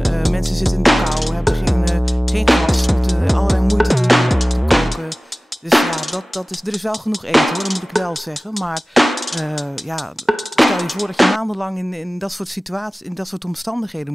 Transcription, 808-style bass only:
X:1
M:4/4
L:1/16
Q:1/4=148
K:Cblyd
V:1 name="808-style bass" clef=bass
E,,,2 E,,,4 E,,,8 E,,,2 | =B,,,8- B,,,2 B,,,2 B,,,3 ^F,, | =B,,,2 B,,,4 =B,,4 B,,,3 ^D,, ^D,,,2 | z16 |
z16 | z16 | z16 |]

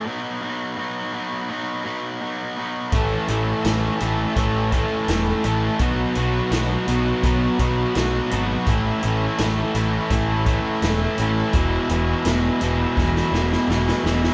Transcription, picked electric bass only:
X:1
M:4/4
L:1/8
Q:1/4=84
K:Alyd
V:1 name="Picked electric bass" clef=bass
z8 | A,,, A,,, A,,, A,,, A,,,2 E,,, A,,, | B,,, B,,, B,,, B,,, B,,, B,,, B,,, G,,, | A,,, A,,, A,,, A,,, A,,,2 E,,, A,,, |
E,,, E,,, E,,, E,,, E,,, E,,, E,,, E,,, |]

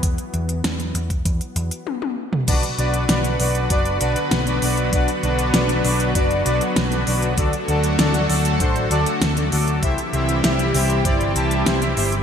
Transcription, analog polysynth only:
X:1
M:4/4
L:1/16
Q:1/4=98
K:Bphr
V:1 name="Analog polysynth"
z16 | [DFBd] z [DFBd]2 [DFBd]2 [DFBd]2 [DFBd]2 [DFBd] z2 [DFBd] [DFBd]2 | [DFBd] z [DFBd]2 [DFBd]2 [DFBd]2 [DFBd]2 [DFBd] z2 [DFBd] [DFBd]2 | [DFAd] z [DFAd]2 [DFAd]2 [DFAd]2 [DFAc]2 [DFAd] z2 [DFAd] [DFAd]2 |
[EGce] z [EGce]2 [EGce]2 [EGce]2 [EGcd]2 [EGca]2 [EGce] [EGce] [EGce] z |]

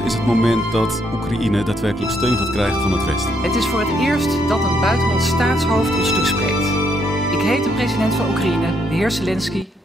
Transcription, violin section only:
X:1
M:3/4
L:1/8
Q:1/4=94
K:Flyd
V:1 name="Violin section"
c'4 z2 | e'2 d'2 c'2 | a b4- b | e'2 d'2 b2 |
a4 z2 |]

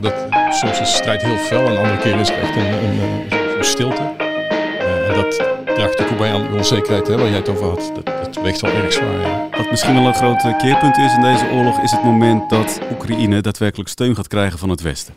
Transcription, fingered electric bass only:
X:1
M:9/8
L:1/16
Q:3/8=67
K:Ab
V:1 name="Fingered electric bass" clef=bass
A,,,2 A,,,6 A,,,2 z A,,,2 z A,,2 E,, z | A,,,4 G,,,2 z2 A,,,3 A,,,4 A,,,3 | A,,,4 G,,,2 z2 A,,,3 A,,,4 A,,,3 | A,,,4 B,,,2 z2 A,,,3 A,,,4 A,,,3 |
A,,,4 G,,,2 z2 A,,,3 A,,,4 A,,,3 |]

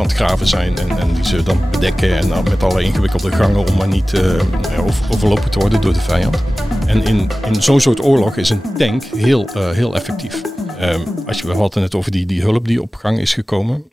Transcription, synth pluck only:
X:1
M:4/4
L:1/16
Q:"Swing 16ths" 1/4=124
K:C
V:1 name="Synth pluck"
z4 D z2 E E z4 z D z | z E E z4 z D z2 E E z3 | z2 D z2 E E z4 z D z2 E | E z4 z D z2 E z2 e E z E |
z E E z4 z D z2 E E z3 | z2 D z2 E E z4 z D z2 E |]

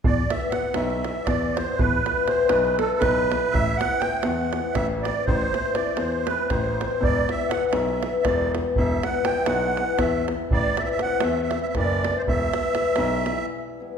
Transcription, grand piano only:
X:1
M:7/8
L:1/8
Q:1/4=120
K:Em
V:1 name="Grand piano" clef=bass
E,, z2 B,,,2 E,,2 | E,, z2 B,,,2 B,,,2 | A,,, z2 E,,2 A,,,2 | A,,, z2 E,,2 A,,,2 |
E,,, z2 B,,,2 E,,,2 | E,,, z2 B,,,2 E,,2 | A,,, z2 E,,2 F,,,2 | E,,, z2 B,,,2 z2 |]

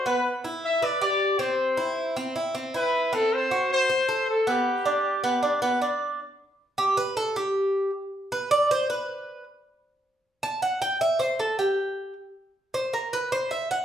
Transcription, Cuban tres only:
X:1
M:4/4
L:1/8
Q:1/4=156
K:G
V:1 name="Cuban tres"
B,2 E2 B G2 C- | C E2 C E C E2 | C2 F2 c A2 B,- | B, D2 B, D B, D2 |
z3 G B A G2- | G z2 B d c B2- | B z4 z a f | g e c A G3 z |
z2 c _B =B c e f |]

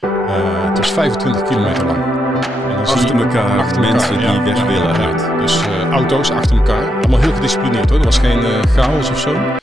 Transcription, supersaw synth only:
X:1
M:4/4
L:1/16
Q:"Swing 16ths" 1/4=150
K:G
V:1 name="Supersaw synth"
[G,GABf]2 [G,GABf] [G,GABf] [G,GABe]2 [G,GABf] [G,GABe] [G,GABf]2 [G,GABf] [G,GABe] [G,GABf]2 [G,GABf] [G,GABf] | [CGBde]2 [CGBde] [CGBde] [CGBde]2 [CGBde] [CGBde] G2 [CGBde] [CGBde] [CGBde]2 [CGBde] [CGBde] | [B,Bdfa]2 [B,Bdfa] [B,Bdfa] [B,Bdfa]2 [B,Bdfa] [B,Bdfa] [B,Bdf]2 [B,Bdfa] [B,Bdfa] [B,Bdfa]2 [B,Bdfa] [B,Bdfa] | [E,B,GAdf]2 [E,B,GAdf] [E,B,GAdf] [E,B,GAde]2 [E,B,GAdf] [E,B,GAde] [E,B,GAf]2 [E,B,GAdf] [E,B,GAde] [E,B,GAdf]2 [E,B,GAdf] [E,B,GAdf] |
G,2 [G,GABf] [G,GABf] [G,GABe]2 z [G,GABe] [G,GABf]2 [G,GABf] [G,GABe] [G,GABf]2 [G,GABf] [G,GABf] | [CGBde]2 [CGBde] [CGBde] [CGBde]2 z [CGBde] [CGBde]2 [CGBde] [CGBde] [CGBde]2 [CGBde] [CGBde] |]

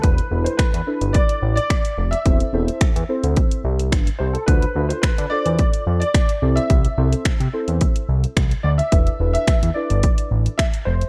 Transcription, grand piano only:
X:1
M:4/4
L:1/16
Q:1/4=108
K:Am
V:1 name="Grand piano"
B3 c B4 d3 d4 e- | e8- e3 z3 c A | B3 c B2 d4- d d4 e- | e8- e3 z3 d e- |
e3 e3 d4 z2 e2 c2 |]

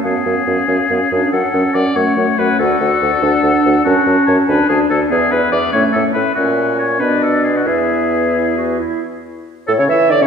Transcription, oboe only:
X:1
M:6/8
L:1/16
Q:3/8=94
K:Dlyd
V:1 name="Oboe"
G12 | A4 d2 c4 B2 | A12 | [K:A] F4 c2 B2 G2 A2 |
G2 B2 d2 c2 A2 B2 | F4 c2 B2 A2 G F | G8- G2 z2 | z6 A c e2 d c |]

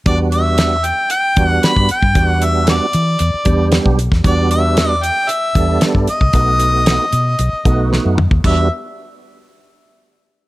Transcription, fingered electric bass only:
X:1
M:4/4
L:1/16
Q:1/4=115
K:Em
V:1 name="Fingered electric bass" clef=bass
E,,8 z2 E,,2 z G,, z G,, | E,,6 E,2 E,, z E,,3 B,,,2 E,, | E,,8 z2 E,,2 z G,, z C,, | B,,,6 B,,2 B,,, z B,,,3 F,,2 ^D,, |
E,,2 z12 z2 |]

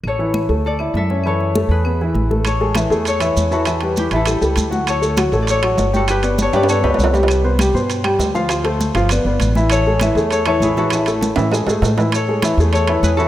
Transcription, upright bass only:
X:1
M:4/4
L:1/8
Q:1/4=199
K:A
V:1 name="Upright bass" clef=bass
A,,,3 D,,3 F,,2- | F,,3 E,,3 A,,,2- | A,,,3 E,,3 E,,2- | E,,3 A,,,2 C,, D,,2- |
D,,3 A,,,3 =G,,,2- | =G,,,3 =G,,2 C,, =C,,2- | =C,,3 =G,,3 D,,2- | D,,3 =G,,,2 G,,, A,,,2- |
A,,,3 E,,3 A,,,2- | A,,,3 A,,2 G,, A,,2- | A,,3 E,,3 E,,2 |]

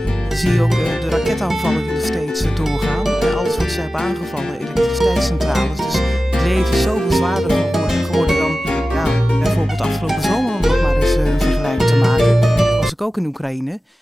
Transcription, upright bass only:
X:1
M:3/4
L:1/8
Q:"Swing" 1/4=154
K:Gm
V:1 name="Upright bass" clef=bass
G,,,2 B,,,2 C,,2 | D,,6 | G,,,6 | D,,6 |
[K:Cm] C,,6 | C,,6 | F,,2 G,,2 F,,2 | E,,2 C,,2 B,,,2 |
A,,,6 | F,,,6 | B,,,2 B,,,2 =A,,,2 |]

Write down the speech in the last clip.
Uh, zie je ook de, raketaanvallen die nog steeds uh, doorgaan. alles wat ze hebben aangevallen, elektriciteitscentrales. Dus het leven is zoveel zwaarder geworden, geworden dan ja, bijvoorbeeld afgelopen zomer, om nog maar eens een vergelijk te maken. Toen was ik ook in Oekraïne.